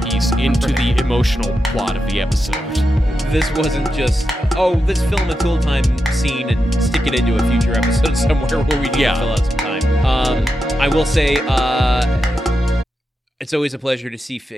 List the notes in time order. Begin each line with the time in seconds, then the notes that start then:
Already playing: A#3 A#4 C#5 F5 G#5
0.02 cross-stick, closed hi-hat
0.10 A#1, closed hi-hat
0.32 A#1, cross-stick, closed hi-hat
0.54 kick, closed hi-hat
0.68 closed hi-hat
0.77 finger snap
0.91 kick
0.98 cross-stick, closed hi-hat
1.21 D#1 D#4, kick
1.40 A#4 C#5, closed hi-hat
1.53 F5
1.57 kick
1.61 F#5
1.65 finger snap
1.79 cross-stick, closed hi-hat
1.88 D#1, cross-stick, closed hi-hat
2.10 closed hi-hat
2.31 kick, closed hi-hat
2.45 closed hi-hat
2.53 finger snap
2.75 C#2, closed hi-hat
2.97 D#1, kick
3.19 closed hi-hat
3.33 kick
3.42 finger snap
3.55 cross-stick, closed hi-hat
3.64 D#1, closed hi-hat
3.86 cross-stick, closed hi-hat
4.07 kick, closed hi-hat
4.20 closed hi-hat
4.29 finger snap
4.43 kick
4.51 cross-stick, closed hi-hat
4.74 A#1 A#3, kick
4.95 closed hi-hat
5.10 kick
5.17 finger snap
5.31 cross-stick, closed hi-hat
5.40 A#1, cross-stick, closed hi-hat
5.62 closed hi-hat
5.84 kick, closed hi-hat
5.98 A#1, closed hi-hat
6.06 finger snap
6.18 G#5
6.28 closed hi-hat
6.50 A#1, kick
6.72 closed hi-hat
6.86 kick
6.94 finger snap
7.08 cross-stick, closed hi-hat
7.17 A#1, closed hi-hat
7.39 A#1, cross-stick, closed hi-hat
7.61 kick, closed hi-hat
7.74 closed hi-hat
7.83 finger snap
7.96 kick
8.05 cross-stick, closed hi-hat
8.27 D#1 D#4, kick
8.49 closed hi-hat
8.63 kick
8.71 finger snap
8.85 cross-stick, closed hi-hat
8.90 D#1 F#5, cross-stick, closed hi-hat
9.15 closed hi-hat
9.37 kick, closed hi-hat
9.51 closed hi-hat
9.59 finger snap
9.81 C#2, closed hi-hat
10.03 D#1, kick
10.25 closed hi-hat
10.39 kick
10.47 finger snap
10.62 cross-stick, closed hi-hat
10.70 D#1, closed hi-hat
10.92 cross-stick, closed hi-hat
11.14 kick, closed hi-hat
11.27 closed hi-hat
11.36 finger snap
11.49 kick
11.57 cross-stick, closed hi-hat
11.79 A#1 A#3, kick
12.02 closed hi-hat
12.16 kick
12.24 finger snap
12.38 cross-stick, closed hi-hat
12.46 A#1, cross-stick, closed hi-hat
12.68 G#5, closed hi-hat